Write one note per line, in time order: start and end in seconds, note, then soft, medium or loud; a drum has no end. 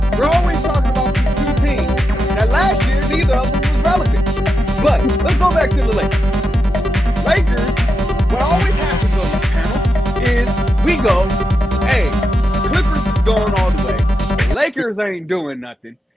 0.00 0.09 G1 medium
0.00 9.01 G3 medium
0.00 0.09 G3 medium
0.00 2.42 C4 medium
0.00 14.54 G4 medium
0.00 14.54 D5 medium
0.00 7.12 G5 medium
0.00 closed hi-hat medium
0.12 0.19 G1 loud
0.12 0.19 G#3 medium
0.12 open hi-hat loud
0.12 high bongo medium
0.18 closed hi-hat medium
0.23 0.29 G1 medium
0.23 0.27 D4 loud
0.23 closed hi-hat medium
0.33 0.40 A#3 medium
0.33 kick loud
0.33 clap loud
0.33 closed hi-hat medium
0.43 0.50 G1 medium
0.43 0.48 G3 medium
0.43 closed hi-hat soft
0.54 0.60 G1 loud
0.54 0.58 G3 loud
0.54 open hi-hat loud
0.64 0.71 G1 medium
0.64 0.67 G4 loud
0.64 closed hi-hat medium
0.64 high bongo soft
0.75 0.79 G3 medium
0.75 kick loud
0.75 closed hi-hat medium
0.85 0.91 G1 medium
0.85 0.89 A#3 loud
0.85 closed hi-hat medium
0.95 1.02 G1 loud
0.95 1.00 G3 medium
0.95 open hi-hat loud
1.06 1.12 G1 medium
1.06 1.10 G3 loud
1.06 closed hi-hat medium
1.16 1.20 G3 loud
1.16 kick loud
1.16 clap loud
1.16 closed hi-hat medium
1.26 1.33 F1 medium
1.26 1.33 G3 medium
1.26 closed hi-hat soft
1.26 high bongo medium
1.37 1.43 F1 medium
1.37 1.43 G#3 medium
1.37 open hi-hat loud
1.47 1.54 F1 medium
1.47 1.51 D4 loud
1.47 closed hi-hat soft
1.57 1.64 A#3 medium
1.57 kick loud
1.57 closed hi-hat medium
1.68 1.74 A#1 medium
1.68 1.72 G3 medium
1.68 closed hi-hat medium
1.78 1.85 C2 loud
1.78 1.81 G3 medium
1.78 open hi-hat loud
1.78 high bongo soft
1.83 closed hi-hat medium
1.88 1.95 C2 medium
1.88 1.93 G3 medium
1.88 closed hi-hat soft
1.99 2.01 G#3 medium
1.99 kick loud
1.99 clap loud
1.99 closed hi-hat medium
2.09 2.16 A#1 medium
2.09 2.13 G#3 loud
2.09 closed hi-hat medium
2.09 zap medium
2.19 2.26 A#1 loud
2.19 2.24 G#3 loud
2.19 open hi-hat loud
2.30 2.36 A#1 medium
2.30 2.34 G3 loud
2.30 closed hi-hat medium
2.40 2.44 G3 loud
2.40 5.73 G4 medium
2.40 kick loud
2.40 closed hi-hat medium
2.50 2.57 G1 medium
2.50 2.57 G3 medium
2.50 closed hi-hat medium
2.61 2.67 G1 loud
2.61 2.67 G#3 medium
2.61 open hi-hat loud
2.71 2.78 G1 medium
2.71 2.74 G#3 medium
2.71 closed hi-hat medium
2.71 high bongo soft
2.81 2.88 A#3 medium
2.81 kick loud
2.81 clap loud
2.81 closed hi-hat medium
2.92 2.98 G1 medium
2.92 2.96 G3 medium
2.92 closed hi-hat soft
3.02 3.09 G1 medium
3.02 3.07 G3 loud
3.02 open hi-hat loud
3.12 3.19 G1 medium
3.12 3.15 G4 loud
3.12 closed hi-hat soft
3.23 3.27 G3 loud
3.23 kick loud
3.23 closed hi-hat medium
3.33 3.40 G1 medium
3.33 3.38 A#3 loud
3.33 closed hi-hat medium
3.33 high bongo medium
3.43 3.50 G1 loud
3.43 3.48 G3 medium
3.43 open hi-hat loud
3.49 closed hi-hat medium
3.54 3.60 G1 medium
3.54 3.58 G3 loud
3.54 closed hi-hat medium
3.64 3.69 G3 loud
3.64 kick loud
3.64 clap loud
3.64 closed hi-hat medium
3.75 3.81 G1 medium
3.75 3.81 G3 medium
3.75 closed hi-hat soft
3.85 3.91 G1 loud
3.85 3.92 G#3 medium
3.85 open hi-hat loud
3.85 high bongo soft
3.95 4.02 G1 medium
3.95 3.98 G#3 medium
3.95 closed hi-hat medium
4.06 4.12 A#3 medium
4.06 kick loud
4.06 closed hi-hat medium
4.16 4.23 G1 medium
4.16 4.20 G3 medium
4.16 closed hi-hat medium
4.26 4.33 G1 loud
4.26 4.31 G3 loud
4.26 open hi-hat loud
4.37 4.43 G1 medium
4.37 4.39 G4 loud
4.37 closed hi-hat medium
4.47 4.51 G3 loud
4.47 kick loud
4.47 clap loud
4.47 closed hi-hat medium
4.47 high bongo medium
4.57 4.64 F1 medium
4.57 4.62 A#3 loud
4.57 closed hi-hat medium
4.68 4.74 F1 loud
4.68 4.72 G3 medium
4.68 open hi-hat loud
4.78 4.85 F1 medium
4.78 4.82 G3 loud
4.78 closed hi-hat medium
4.88 4.93 G3 loud
4.88 kick loud
4.88 closed hi-hat medium
4.99 5.05 A#1 medium
4.99 5.05 G3 medium
4.99 closed hi-hat medium
4.99 high bongo soft
5.09 5.16 C2 loud
5.09 5.16 G#3 medium
5.09 open hi-hat loud
5.14 closed hi-hat medium
5.19 5.26 C2 medium
5.19 5.22 G#3 medium
5.19 closed hi-hat medium
5.30 5.36 A#3 medium
5.30 kick loud
5.30 clap loud
5.30 closed hi-hat medium
5.40 5.47 A#1 medium
5.40 5.45 G3 medium
5.40 closed hi-hat medium
5.50 5.57 A#1 loud
5.50 5.55 G3 loud
5.50 open hi-hat loud
5.61 5.67 A#1 medium
5.61 5.63 G4 loud
5.61 closed hi-hat medium
5.61 high bongo medium
5.71 5.76 G3 loud
5.71 9.04 F4 medium
5.71 kick loud
5.71 closed hi-hat medium
5.81 5.88 G1 medium
5.81 5.86 A#3 loud
5.81 closed hi-hat medium
5.92 5.98 G1 loud
5.92 5.96 G3 medium
5.92 open hi-hat loud
6.02 6.09 G1 medium
6.02 6.07 G3 loud
6.02 closed hi-hat medium
6.12 6.17 G3 loud
6.12 kick loud
6.12 clap loud
6.12 closed hi-hat medium
6.12 high bongo soft
6.23 6.29 G1 medium
6.23 6.29 G3 medium
6.23 closed hi-hat medium
6.33 6.40 G1 loud
6.33 6.40 G#3 medium
6.33 open hi-hat loud
6.44 6.50 G1 medium
6.44 6.46 G#3 medium
6.44 closed hi-hat medium
6.54 6.60 A#3 medium
6.54 kick loud
6.54 closed hi-hat medium
6.64 6.71 G1 medium
6.64 6.69 G3 medium
6.64 closed hi-hat medium
6.75 6.81 G1 loud
6.75 6.79 G3 loud
6.75 open hi-hat loud
6.75 high bongo medium
6.80 closed hi-hat medium
6.85 6.91 G1 medium
6.85 6.88 G4 loud
6.85 closed hi-hat medium
6.95 7.00 G3 loud
6.95 kick loud
6.95 clap loud
6.95 closed hi-hat medium
6.99 14.54 F5 medium
7.06 7.12 G1 medium
7.06 7.10 A#3 loud
7.06 closed hi-hat medium
7.16 7.23 G1 loud
7.16 7.20 G3 medium
7.16 open hi-hat loud
7.26 7.33 G1 medium
7.26 7.31 G3 loud
7.26 closed hi-hat medium
7.26 high bongo soft
7.37 7.41 G3 loud
7.37 kick loud
7.37 closed hi-hat medium
7.47 7.54 G1 medium
7.47 7.54 G3 medium
7.47 closed hi-hat medium
7.57 7.64 G1 loud
7.57 7.64 G#3 medium
7.57 open hi-hat loud
7.68 7.74 G1 medium
7.68 7.70 G#3 medium
7.68 closed hi-hat medium
7.78 7.85 A#3 medium
7.78 kick loud
7.78 clap loud
7.78 closed hi-hat medium
7.88 7.95 F1 medium
7.88 7.93 G3 medium
7.88 closed hi-hat medium
7.88 high bongo medium
7.99 8.05 F1 loud
7.99 8.03 G3 loud
7.99 open hi-hat loud
8.09 8.16 F1 medium
8.09 8.12 G4 loud
8.09 closed hi-hat medium
8.19 8.24 G3 loud
8.19 kick loud
8.19 closed hi-hat medium
8.19 reverse cymbal medium
8.30 8.36 A#1 loud
8.30 8.34 A#3 loud
8.30 closed hi-hat medium
8.40 8.47 A#1 loud
8.40 8.43 G#3 medium
8.40 open hi-hat loud
8.40 high bongo soft
8.45 closed hi-hat medium
8.50 8.57 A#1 medium
8.50 8.62 F3 medium
8.50 closed hi-hat medium
8.61 8.65 G4 loud
8.61 kick loud
8.61 clap loud
8.61 closed hi-hat medium
8.71 8.78 F1 medium
8.71 8.76 G3 medium
8.71 closed hi-hat medium
8.81 8.88 F1 loud
8.81 8.84 G3 medium
8.81 open hi-hat loud
8.92 8.98 F1 medium
8.92 8.96 F3 loud
8.92 closed hi-hat medium
9.02 14.54 G3 medium
9.02 9.07 G3 loud
9.02 14.54 G4 medium
9.02 kick loud
9.02 closed hi-hat medium
9.02 ride medium
9.02 crash medium
9.13 9.19 G1 medium
9.13 9.17 G3 loud
9.13 closed hi-hat medium
9.23 9.29 G1 loud
9.23 9.27 G3 medium
9.23 open hi-hat loud
9.33 9.40 G1 medium
9.33 9.38 G3 loud
9.33 closed hi-hat medium
9.33 high bongo soft
9.44 9.48 G3 loud
9.44 kick loud
9.44 clap loud
9.44 closed hi-hat medium
9.44 ride medium
9.54 9.60 G1 medium
9.54 9.60 G3 medium
9.54 closed hi-hat medium
9.64 9.71 G1 loud
9.64 9.71 G#3 medium
9.64 open hi-hat loud
9.75 9.81 G1 medium
9.75 9.77 G#3 medium
9.75 closed hi-hat medium
9.85 9.91 A#3 medium
9.85 kick loud
9.85 closed hi-hat medium
9.85 ride medium
9.95 10.02 G1 medium
9.95 10.00 G3 medium
9.95 closed hi-hat medium
9.95 high bongo medium
10.06 10.12 G1 loud
10.06 10.10 G3 loud
10.06 open hi-hat loud
10.11 closed hi-hat medium
10.16 10.23 G1 medium
10.16 10.19 G4 loud
10.16 closed hi-hat medium
10.26 10.31 G3 loud
10.26 kick loud
10.26 clap loud
10.26 closed hi-hat medium
10.26 ride medium
10.37 10.43 G1 medium
10.37 10.41 G3 loud
10.37 closed hi-hat medium
10.47 10.54 G1 loud
10.47 10.51 G3 medium
10.47 open hi-hat loud
10.47 high bongo soft
10.57 10.64 G1 medium
10.57 10.62 G3 loud
10.57 closed hi-hat medium
10.68 10.72 G3 loud
10.68 kick loud
10.68 closed hi-hat medium
10.68 ride medium
10.78 10.85 G1 medium
10.78 10.85 G3 medium
10.78 closed hi-hat medium
10.88 10.95 G1 loud
10.88 10.95 G#3 medium
10.88 open hi-hat loud
10.99 11.05 G1 medium
10.99 11.01 G#3 medium
10.99 closed hi-hat medium
11.09 11.16 A#3 medium
11.09 kick loud
11.09 clap loud
11.09 closed hi-hat medium
11.09 ride medium
11.09 high bongo medium
11.19 11.26 F1 medium
11.19 11.24 G3 medium
11.19 closed hi-hat medium
11.30 11.36 F1 medium
11.30 11.34 G3 loud
11.30 open hi-hat loud
11.40 11.47 F1 medium
11.40 11.43 G4 loud
11.40 closed hi-hat medium
11.50 11.55 G3 loud
11.50 kick loud
11.50 closed hi-hat medium
11.50 ride medium
11.61 11.67 A#1 medium
11.61 11.65 G3 loud
11.61 closed hi-hat medium
11.61 high bongo soft
11.71 11.78 C2 loud
11.71 11.76 G3 medium
11.71 open hi-hat loud
11.76 closed hi-hat medium
11.81 11.88 C2 medium
11.81 11.86 G3 loud
11.81 closed hi-hat medium
11.92 11.96 G3 loud
11.92 kick loud
11.92 clap loud
11.92 closed hi-hat medium
11.92 ride medium
12.02 12.09 A#1 medium
12.02 12.09 G3 medium
12.02 closed hi-hat medium
12.12 12.19 A#1 loud
12.12 12.19 G#3 medium
12.12 open hi-hat loud
12.23 12.29 A#1 medium
12.23 12.25 G#3 medium
12.23 closed hi-hat medium
12.23 high bongo medium
12.33 12.40 A#3 medium
12.33 kick loud
12.33 closed hi-hat medium
12.33 ride medium
12.44 12.50 G1 medium
12.44 12.48 G3 medium
12.44 closed hi-hat medium
12.54 12.60 G1 loud
12.54 12.58 G3 loud
12.54 open hi-hat loud
12.64 12.71 G1 medium
12.64 12.67 G4 loud
12.64 closed hi-hat medium
12.75 12.79 G3 loud
12.75 kick loud
12.75 clap loud
12.75 closed hi-hat medium
12.75 ride medium
12.75 high bongo soft
12.85 12.91 G1 medium
12.85 12.89 G3 loud
12.85 closed hi-hat soft
12.95 13.02 G1 medium
12.95 13.00 G3 medium
12.95 open hi-hat loud
13.06 13.12 G1 medium
13.06 13.10 G3 loud
13.06 closed hi-hat medium
13.16 13.20 G3 loud
13.16 kick loud
13.16 closed hi-hat medium
13.16 ride medium
13.26 13.33 G1 medium
13.26 13.33 G3 medium
13.26 closed hi-hat medium
13.37 13.43 G1 loud
13.37 13.43 G#3 medium
13.37 open hi-hat loud
13.37 high bongo medium
13.42 closed hi-hat medium
13.47 13.54 G1 medium
13.47 13.50 G#3 medium
13.47 closed hi-hat medium
13.57 13.64 A#3 medium
13.57 kick loud
13.57 clap loud
13.57 closed hi-hat medium
13.57 ride medium
13.68 13.74 G1 medium
13.68 13.72 G3 medium
13.68 closed hi-hat medium
13.78 13.85 G1 loud
13.78 13.82 G3 loud
13.78 open hi-hat loud
13.88 13.95 G1 medium
13.88 13.91 G4 loud
13.88 closed hi-hat medium
13.88 high bongo soft
13.99 14.03 G3 loud
13.99 kick loud
13.99 closed hi-hat medium
13.99 ride medium
14.09 14.16 G1 medium
14.09 14.13 G3 loud
14.09 closed hi-hat medium
14.19 14.26 G1 loud
14.19 14.24 G3 medium
14.19 open hi-hat loud
14.30 14.36 G1 medium
14.30 14.34 G3 loud
14.30 closed hi-hat medium
14.40 14.44 G3 loud
14.40 kick loud
14.40 clap loud
14.40 closed hi-hat medium
14.40 ride medium
14.50 14.54 F1 medium
14.50 14.54 G3 medium
14.50 closed hi-hat soft
14.50 high bongo medium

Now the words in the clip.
we're always talking about these two teams that last year neither of them was relevant. But let's go back to the Lakers. Lakers, what always happens on this panel is we go, hey, Clippers is going all the way. Lakers ain't doing nothing.